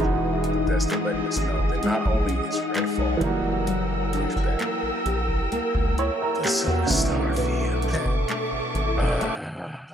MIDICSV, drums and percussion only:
0, 0, Header, 1, 2, 480
1, 0, Start_track
1, 0, Tempo, 923077
1, 1910, Time_signature, 4, 2, 24, 8
1, 4863, End_track
2, 0, Start_track
2, 0, Title_t, "Drums"
2, 228, Note_on_c, 9, 42, 72
2, 280, Note_off_c, 9, 42, 0
2, 349, Note_on_c, 9, 36, 95
2, 401, Note_off_c, 9, 36, 0
2, 469, Note_on_c, 9, 42, 64
2, 475, Note_on_c, 9, 39, 91
2, 521, Note_off_c, 9, 42, 0
2, 527, Note_off_c, 9, 39, 0
2, 710, Note_on_c, 9, 42, 65
2, 762, Note_off_c, 9, 42, 0
2, 829, Note_on_c, 9, 36, 77
2, 881, Note_off_c, 9, 36, 0
2, 950, Note_on_c, 9, 42, 60
2, 1002, Note_off_c, 9, 42, 0
2, 1069, Note_on_c, 9, 36, 96
2, 1121, Note_off_c, 9, 36, 0
2, 1190, Note_on_c, 9, 42, 58
2, 1242, Note_off_c, 9, 42, 0
2, 1429, Note_on_c, 9, 42, 66
2, 1435, Note_on_c, 9, 39, 108
2, 1481, Note_off_c, 9, 42, 0
2, 1487, Note_off_c, 9, 39, 0
2, 1669, Note_on_c, 9, 36, 101
2, 1670, Note_on_c, 9, 42, 72
2, 1721, Note_off_c, 9, 36, 0
2, 1722, Note_off_c, 9, 42, 0
2, 1909, Note_on_c, 9, 42, 76
2, 1961, Note_off_c, 9, 42, 0
2, 2148, Note_on_c, 9, 42, 73
2, 2200, Note_off_c, 9, 42, 0
2, 2269, Note_on_c, 9, 36, 96
2, 2321, Note_off_c, 9, 36, 0
2, 2389, Note_on_c, 9, 42, 65
2, 2395, Note_on_c, 9, 39, 87
2, 2441, Note_off_c, 9, 42, 0
2, 2447, Note_off_c, 9, 39, 0
2, 2630, Note_on_c, 9, 42, 66
2, 2682, Note_off_c, 9, 42, 0
2, 2749, Note_on_c, 9, 36, 79
2, 2801, Note_off_c, 9, 36, 0
2, 2870, Note_on_c, 9, 42, 55
2, 2922, Note_off_c, 9, 42, 0
2, 2989, Note_on_c, 9, 36, 99
2, 3041, Note_off_c, 9, 36, 0
2, 3110, Note_on_c, 9, 42, 58
2, 3162, Note_off_c, 9, 42, 0
2, 3349, Note_on_c, 9, 42, 64
2, 3354, Note_on_c, 9, 39, 112
2, 3401, Note_off_c, 9, 42, 0
2, 3406, Note_off_c, 9, 39, 0
2, 3589, Note_on_c, 9, 36, 100
2, 3590, Note_on_c, 9, 42, 70
2, 3641, Note_off_c, 9, 36, 0
2, 3642, Note_off_c, 9, 42, 0
2, 3829, Note_on_c, 9, 42, 73
2, 3881, Note_off_c, 9, 42, 0
2, 4068, Note_on_c, 9, 42, 72
2, 4120, Note_off_c, 9, 42, 0
2, 4189, Note_on_c, 9, 36, 90
2, 4241, Note_off_c, 9, 36, 0
2, 4308, Note_on_c, 9, 42, 60
2, 4315, Note_on_c, 9, 39, 89
2, 4360, Note_off_c, 9, 42, 0
2, 4367, Note_off_c, 9, 39, 0
2, 4551, Note_on_c, 9, 42, 68
2, 4603, Note_off_c, 9, 42, 0
2, 4670, Note_on_c, 9, 36, 80
2, 4722, Note_off_c, 9, 36, 0
2, 4790, Note_on_c, 9, 42, 59
2, 4842, Note_off_c, 9, 42, 0
2, 4863, End_track
0, 0, End_of_file